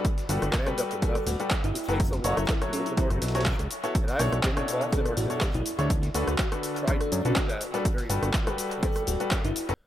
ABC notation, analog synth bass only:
X:1
M:4/4
L:1/16
Q:"Swing 16ths" 1/4=123
K:Glyd
V:1 name="Analog synth bass" clef=bass
z2 G,,, G,,, z6 D,,, z2 G,,, z F,,,- | F,,,2 F,,, F,,, z4 z F,,, B,,,3 C,, z2 | z2 B,,, B,,, z6 A,,, z2 B,,, z D,,- | D,,2 D,, D,, z6 F,, B,,, z4 |
z2 G,,, G,,, z6 D,,, z2 G,,, z F,,, |]